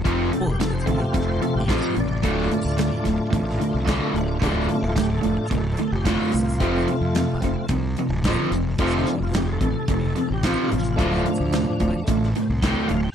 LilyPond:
<<
  \new Staff \with { instrumentName = "Tonewheel organ" } { \time 4/4 \key d \minor \tempo 4 = 110 << { r8 a'16 g'16 a'16 c''16 a'16 g'16 a'16 c''16 a'16 g'16 a'16 c''16 d''8~ | d''4. r2 r8 | r8 d'16 f'16 g'16 <gis' a'>4. g'16 f'8 f'8 | r1 |
r8 d'16 f'16 g'16 <gis' a'>4. g'16 f'8 f'8 | f2 r4 g''8 f''16 g''16 | } \\ { r4. <a c' f'>4. r4 | <a d' f'>1 | <a d' f'>4. <a d' f'>8 r2 | <a c' f'>8 r4 <a c' f'>8 r2 |
<a c' f'>8 r2. r8 | <a d' f'>8 r4. <a d' f'>8 r4. | } >> }
  \new Staff \with { instrumentName = "Overdriven electric guitar" } { \clef bass \time 4/4 \key d \minor <f, c f>8 <f, c>8 <f, c>8 <f, c>8 <f, c>8 <f, c>8 <f, c f>8 <f, c>8 | <d, a, d>8 <d, a,>8 <d, a,>8 <d, a,>8 <d, a,>8 <d, a,>8 <d, a, d>8 <d, a,>8 | <d, a, d>8 <d, a,>8 <d, a,>8 <d, a,>8 <d, a,>8 <d, a,>8 <d, a, d>8 <d, a,>8 | <f, c f>8 <f, c>8 <f, c>8 <f, c>8 <f, c>8 <f, c>8 <f, c f>8 <f, c>8 |
<f, c f>8 <f, c>8 <f, c>8 <f, c>8 <f, c>8 <f, c>8 <f, c f>8 <f, c>8 | <d, a, d>8 <d, a,>8 <d, a,>8 <d, a,>8 <d, a,>8 <d, a,>8 <d, a, d>8 <d, a,>8 | }
  \new Staff \with { instrumentName = "Overdriven electric guitar" } { \clef bass \time 4/4 \key d \minor <f, c f>8 <f, c>8 <f, c>8 <f, c>8 <f, c>8 <f, c>8 <f, c f>8 <f, c>8 | <d, a, d>8 <d, a,>8 <d, a,>8 <d, a,>8 <d, a,>8 <d, a,>8 <d, a, d>8 <d, a,>8 | <d, a, d>8 <d, a,>8 <d, a,>8 <d, a,>8 <d, a,>8 <d, a,>8 <d, a, d>8 <d, a,>8 | <f, c f>8 <f, c>8 <f, c>8 <f, c>8 <f, c>8 <f, c>8 <f, c f>8 <f, c>8 |
<f, c f>8 <f, c>8 <f, c>8 <f, c>8 <f, c>8 <f, c>8 <f, c f>8 <f, c>8 | <d, a, d>8 <d, a,>8 <d, a,>8 <d, a,>8 <d, a,>8 <d, a,>8 <d, a, d>8 <d, a,>8 | }
  \new Staff \with { instrumentName = "Fingered electric bass" } { \clef bass \time 4/4 \key d \minor f,,8 r16 f,,8. a,,16 r16 f,,8 r16 a,,8 r16 a,,8 | d,,8 r16 d,8 r16 d,,16 r16 a,,8 r16 c,8 r16 d,,8 | d,,8 r16 d,,8. f,,16 r16 d,,8 r16 f,,8 r16 c,8 | f,,8 r16 f,8 r16 f,,16 r16 c,8 r16 d,,8 r16 f,,8 |
f,,8 r16 f,,8. a,,16 r16 f,,8 r16 a,,8 r16 a,,8 | d,,8 r16 d,8 r16 d,,16 r16 a,,8 r16 c,8 r16 d,,8 | }
  \new DrumStaff \with { instrumentName = "Drums" } \drummode { \time 4/4 <hh bd>8 hh8 <hh sn>8 <hh bd>8 <hh bd>8 hh8 <hh bd sn>8 hh8 | <hh bd>8 hh8 <hh sn>8 <hh bd sn>8 <hh bd>16 sn16 hh8 <hh bd sn>8 hh8 | <hh bd>8 hh8 <hh bd sn>8 hh8 <hh bd>8 hh8 <hh bd sn>8 hh8 | <hh bd>8 hh8 <hh sn>8 <hh bd sn>8 <hh bd>8 hh8 <hh bd sn>8 hh8 |
<hh bd>8 hh8 <hh sn>8 <hh bd>8 <hh bd>8 hh8 <hh bd sn>8 hh8 | <hh bd>8 hh8 <hh sn>8 <hh bd>8 <hh bd>16 sn16 hh8 <hh bd sn>8 hh8 | }
>>